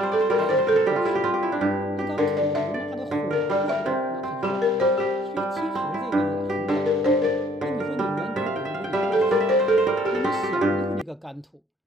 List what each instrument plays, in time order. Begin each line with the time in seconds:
Already playing: kora C3 G3 A#4 D5 E5 F5 G5, balafon G4
0.03 kora C5
0.12 balafon A4, kora D5
0.21 kora C5
0.30 kora G3 A#4, balafon A#4
0.39 kora C5
0.49 balafon C5, kora D5
0.58 kora C5
0.67 balafon A4, kora A#4
0.76 kora A4
0.86 kora G3 G4
0.96 kora F4
1.05 kora E4, balafon G4
1.15 kora G4
1.24 kora C4 F4
1.34 kora G4
1.43 kora E4
1.52 kora D4
1.61 kora G2 G4
1.99 kora G4
2.18 kora D3, balafon A#4
2.37 balafon D5
2.55 kora D3, balafon E5
2.74 kora D5
3.11 kora D3
3.31 kora A#4, balafon A#4
3.50 kora G3, balafon D5
3.68 kora A#4, balafon E5
3.86 kora C3 C4
4.23 kora C4
4.43 kora G3, balafon G4
4.62 balafon A#4
4.80 kora G3, balafon C5
4.98 balafon G4, kora G4
5.37 kora G3
5.56 kora E4
5.75 kora C4
5.94 kora E4
6.12 kora G2 G4
6.50 kora G4
6.68 kora D3, balafon G4
6.86 balafon A#4
7.04 kora D3, balafon C5
7.22 balafon A#4, kora D5
7.61 kora D3
7.80 kora A#4
7.99 kora G3
8.17 kora A#4
8.36 kora C3 E5
8.46 kora F5
8.56 kora G5
8.65 kora E5
8.74 kora F5
8.84 kora G5
8.93 kora G3 E5, balafon G4
9.03 kora F5
9.12 balafon A4, kora G5
9.21 kora C5
9.31 kora G3 D5, balafon A#4
9.40 kora E5
9.49 balafon C5, kora D5
9.59 kora C5
9.68 balafon A4, kora A#4
9.78 kora C5
9.87 kora G3 A#4
9.97 kora A4
10.05 balafon G4, kora A#4
10.15 kora A4
10.24 kora C4 G4
10.34 kora A4
10.43 kora G4
10.53 kora F4
10.61 kora G2 G4